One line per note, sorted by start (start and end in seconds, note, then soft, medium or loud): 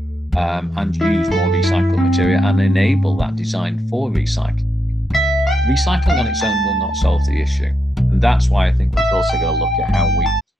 0.00 0.30 D2 medium
0.32 1.25 E2 medium
1.01 1.30 E4 medium
1.28 2.21 F#2 medium
1.28 1.61 A4 medium
1.64 1.93 E4 medium
1.97 3.19 C4 medium
2.23 3.17 G2 medium
3.19 4.12 A2 medium
4.15 5.08 A1 medium
5.10 6.03 C#2 medium
5.15 5.44 E5 medium
5.47 6.07 G5 medium
6.06 6.99 D2 medium
6.06 6.39 G5 medium
6.41 7.64 A5 medium
7.01 7.94 C#2 medium
7.97 8.90 B1 medium
8.93 9.86 A1 medium
8.97 9.26 E5 medium
9.29 9.89 G5 medium
9.88 10.41 G1 medium
9.94 10.22 G5 medium
10.26 10.41 A5 medium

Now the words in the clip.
um, and use more recycled material and enable that design for recycling. Recycling on its own will not solve the issue. And that's why I think we've also got to look at how we